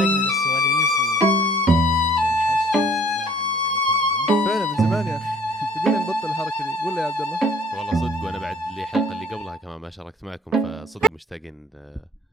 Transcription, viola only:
0.00 0.19 G3 medium
1.22 1.56 G3 soft
2.75 3.15 G#3 soft
4.29 4.67 G#3 medium
5.86 6.25 A3 soft
7.42 7.80 A3 soft
8.95 9.32 A3 soft
10.52 10.91 A3 soft

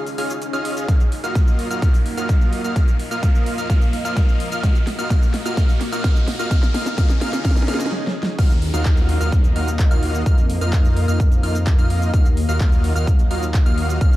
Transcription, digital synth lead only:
0.18 0.32 F6 medium
0.53 0.86 F6 loud
0.89 1.02 F6 medium
1.24 1.68 F6 medium
1.71 1.80 F6 medium
1.82 1.96 F6 medium
2.17 2.61 F6 loud
2.64 2.74 F6 medium
2.76 2.89 F6 medium
3.11 3.55 F6 medium
3.58 3.68 F6 medium
3.70 3.83 F6 medium
4.05 4.49 F6 loud
4.52 4.62 F6 medium
4.63 4.77 F6 medium
4.99 5.09 F6 loud
5.46 5.55 F6 loud
5.92 6.02 F6 loud
6.04 6.17 F6 medium
6.39 6.49 F6 loud
6.51 6.64 F6 medium
6.74 6.88 F6 medium
6.98 7.11 F6 medium
7.21 7.35 F6 loud
7.45 7.58 F6 medium
7.68 7.82 F6 medium
8.39 8.52 F6 medium
8.74 9.18 F6 loud
9.21 9.34 F6 medium
9.56 9.69 F6 medium
9.91 10.23 F6 loud
10.26 10.39 F6 medium
10.61 11.05 F6 loud
11.08 11.21 F6 loud
11.43 11.57 F6 medium
11.78 12.11 F6 loud
12.14 12.27 F6 medium
12.49 12.93 F6 loud
12.95 13.09 F6 medium
13.31 13.44 F6 medium
13.66 13.98 F6 loud
14.01 14.14 F6 medium

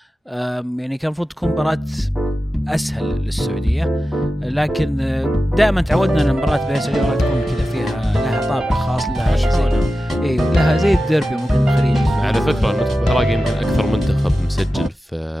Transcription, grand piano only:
1.43 1.58 C4 medium
1.43 1.58 E4 soft
1.43 1.58 F4 soft
1.43 1.58 A4 medium
2.15 2.25 B3 medium
2.15 2.26 D4 soft
2.15 2.26 F4 soft
2.15 2.26 A4 medium
3.00 3.10 B3 medium
3.00 3.10 D4 soft
3.00 3.10 F4 soft
3.00 3.10 A4 medium
3.38 3.54 B3 soft
3.38 3.54 D4 soft
3.38 3.54 F4 soft
3.38 3.54 A4 medium
3.84 3.94 C4 medium
3.84 3.94 E4 medium
3.84 3.94 F4 soft
3.84 3.94 A4 medium
4.12 4.21 B3 medium
4.12 4.22 D4 soft
4.12 4.22 F4 medium
4.12 4.22 A4 medium
4.68 4.78 C4 medium
4.68 4.78 E4 soft
4.68 4.78 F4 soft
4.68 4.78 A4 medium
5.23 5.33 B3 medium
5.23 5.33 D4 medium
5.23 5.34 F4 medium
5.23 5.34 A4 medium
5.51 5.61 B3 medium
5.51 5.62 D4 soft
5.51 5.62 F4 medium
5.51 5.62 B4 medium
5.90 6.32 B3 medium
5.90 6.32 D4 soft
5.90 6.32 E4 soft
5.90 6.08 G4 medium
5.90 6.07 C5 medium
6.08 6.60 G4 medium
6.08 6.49 B4 medium
6.08 6.37 D5 medium
6.37 6.47 E5 medium
6.49 7.00 B4 medium
6.49 6.93 E5 medium
6.49 6.77 G5 medium
6.78 6.83 F5 medium
6.92 7.28 C#4 medium
6.92 7.28 D4 medium
6.92 7.05 F4 medium
6.92 7.05 A4 medium
6.92 7.03 E5 medium
7.07 7.21 F4 medium
7.07 7.20 A4 medium
7.07 7.22 C#5 medium
7.22 7.75 F4 medium
7.22 7.57 A4 medium
7.22 8.00 D5 medium
7.76 7.85 C4 medium
7.76 7.85 D4 soft
7.76 7.86 F4 soft
7.76 7.86 G#4 medium
8.14 8.56 A3 medium
8.14 8.56 C4 medium
8.14 8.56 E4 medium
8.14 8.56 G4 medium
8.14 8.32 C5 medium
8.14 8.20 E5 medium
8.32 8.84 C5 medium
8.32 8.61 F5 medium
8.61 8.65 G5 medium
8.71 9.24 E5 medium
8.71 9.14 G5 medium
8.71 9.00 B5 medium
8.99 9.16 A5 medium
9.16 9.27 G5 medium
9.26 9.43 G#4 medium
9.26 9.43 C5 medium
9.26 9.31 D#5 medium
9.43 10.24 G#4 medium
9.43 10.24 C5 medium
9.43 10.23 F5 medium
9.71 9.81 G#3 medium
9.71 9.81 C4 medium
9.71 9.81 D4 medium
9.71 9.82 F4 medium
10.10 10.25 G#3 medium
10.10 10.26 C4 soft
10.10 10.26 D4 soft
10.10 10.26 F4 medium
10.38 10.79 A#3 medium
10.38 10.80 C4 medium
10.38 10.79 F4 medium
10.38 10.80 G4 medium
10.38 10.56 C5 medium
10.38 10.56 D#5 medium
10.57 11.09 A#4 medium
10.57 10.94 C5 medium
10.57 10.85 F5 loud
10.83 10.93 G5 medium
10.93 11.47 C5 medium
10.93 11.19 A5 medium
11.22 11.38 G5 medium
11.50 12.03 G4 medium
11.50 11.67 B4 medium
11.50 11.65 D#5 medium
11.67 12.20 G#4 medium
11.67 12.20 B4 medium
11.67 11.93 F5 medium
11.95 12.00 G5 medium
12.07 12.59 F5 medium
12.07 12.59 G5 medium
12.07 12.35 A#5 medium
12.33 12.49 G#3 medium
12.33 12.50 B3 medium
12.33 12.50 F4 medium
12.33 12.50 G4 medium
12.33 12.49 G#5 medium
12.62 13.15 E4 medium
12.62 12.79 G4 medium
12.62 12.78 C5 medium
12.78 13.07 G4 medium
12.78 13.07 B4 medium
12.78 13.07 D5 medium
13.06 13.59 G4 medium
13.06 13.60 B4 medium
13.06 13.47 E5 medium
13.44 13.49 D5 medium
13.62 14.00 B2 medium
13.62 14.00 G3 medium
13.62 14.00 D4 medium
13.62 14.54 E4 soft
13.62 14.54 G4 medium
13.62 14.53 C5 medium
14.74 14.90 C3 medium
14.74 14.90 G3 soft
14.74 14.90 B3 soft
14.74 14.90 D4 soft
14.74 14.84 E4 medium
14.85 14.90 E4 medium
14.85 14.90 G4 medium
14.85 14.90 C5 medium

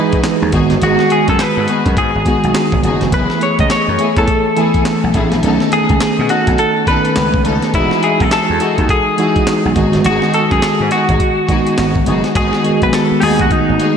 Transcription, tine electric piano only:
0.00 0.54 E3 medium
0.00 0.53 G#3 medium
0.00 0.55 D#4 medium
0.00 0.54 F#4 medium
0.00 0.53 G#4 medium
0.52 1.46 D#3 loud
0.52 1.46 G#3 medium
0.52 1.47 B3 medium
0.52 1.47 F#4 loud
2.26 2.89 D#3 medium
2.26 2.89 G#3 medium
2.26 2.89 B3 medium
2.26 2.89 F#4 medium
3.12 3.96 E3 medium
3.12 3.96 A3 medium
3.12 3.96 B3 medium
3.12 3.96 G#4 medium
4.57 5.20 E3 medium
4.57 5.20 A3 medium
4.57 5.20 B3 medium
4.57 5.20 G#5 medium
5.43 6.27 D#3 medium
5.43 6.27 A3 medium
5.43 6.27 B3 medium
5.43 6.27 C#4 medium
6.87 7.50 D#3 medium
6.87 7.51 B3 medium
6.87 7.51 C#4 medium
6.87 7.51 A4 medium
7.74 8.57 E3 medium
7.74 8.58 G#3 medium
7.74 8.58 D#4 medium
7.74 8.58 F#4 medium
9.18 9.76 E3 medium
9.18 9.75 G#3 medium
9.18 9.76 D#4 medium
9.18 9.76 F#4 medium
9.76 10.69 D#3 loud
9.76 10.70 G#3 medium
9.76 10.70 B3 medium
9.76 10.70 F#4 loud
11.49 12.12 D#3 medium
11.49 12.12 G#3 medium
11.49 12.12 B3 medium
11.49 12.12 F#4 medium
11.78 12.32 F#5 medium
12.35 12.58 D#3 medium
12.35 12.58 G#3 medium
12.35 12.58 B3 medium
12.35 12.58 F#4 medium
12.64 13.08 D#3 medium
12.64 13.08 G#3 medium
12.64 13.09 B3 medium
12.64 13.09 F#4 medium
13.22 13.96 D#3 medium
13.22 13.96 G#3 medium
13.22 13.30 A3 medium
13.22 13.96 D#4 medium
13.29 13.96 B3 medium

